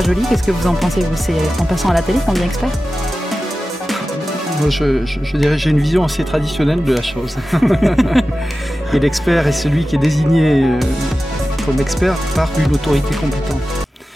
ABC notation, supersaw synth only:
X:1
M:4/4
L:1/16
Q:"Swing 16ths" 1/4=156
K:F#m
V:1 name="Supersaw synth"
[F,B,Dd]3 [F,DA]3 [F,B,DAe]6 [F,B,DAf] [F,B,DAd]3 | [F,DEGc]3 [F,B]3 [F,DEGd]6 [F,DEGe] [F,DEGc]3 | [F,DEGc]3 [F,DEGB]3 [F,DEGd]6 [F,DEGe] [F,DEGc]3 | z16 |
z16 | z16 | z16 | [F,CEAc]3 [F,CEAB]3 [F,CEAe]6 [F,CAf] [F,CEAc]3 |
[F,CEAc]3 [F,CEAB]3 [F,CEAe]6 [F,CEAf] [F,CEAc]3 |]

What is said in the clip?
Joly, qu'est-ce que vous en pensez Vous, c'est en passant à la télé qu'on devient expert? Moi, je, je, dirais j'ai une vision assez traditionnelle de la chose. et l'expert est celui qui est désigné euh, comme expert par une autorité compétente.